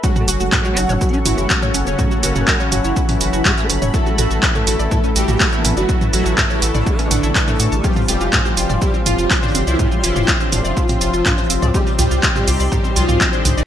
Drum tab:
HH |--o---o---o---o-|--o---o--oo---o-|--o---o---o---o-|--o---o--oo---o-|
SH |xxxxxxxxxxxxxxxx|xxxxxxxxxxxxxxxx|xxxxxxxxxxxxxxxx|xxxxxxxxxxxxxxxx|
CP |----x-------x---|----x-------x---|----x-------x---|----x-------x---|
T2 |-o--o--o--o--o--|o--o--o--o--o--o|--o--o--o--o--o-|-o--o--o--o--o--|
BD |o---o---o---o---|o---o---o---o---|o---o---o---o---|o---o---o---o---|

HH |--o---o---o---o-|--o---o--oo---o-|--o---o---o---o-|
SH |xxxxxxxxxxxxxxxx|xxxxxxxxxxxxxxxx|xxxxxxxxxxxxxxxx|
CP |----x-------x---|----x-------x---|----x-------x---|
T2 |-o--o--o--o--o--|o--o--o--o--o--o|--o--o--o--o--o-|
BD |o---o---o---o---|o---o---o---o---|o---o---o---o---|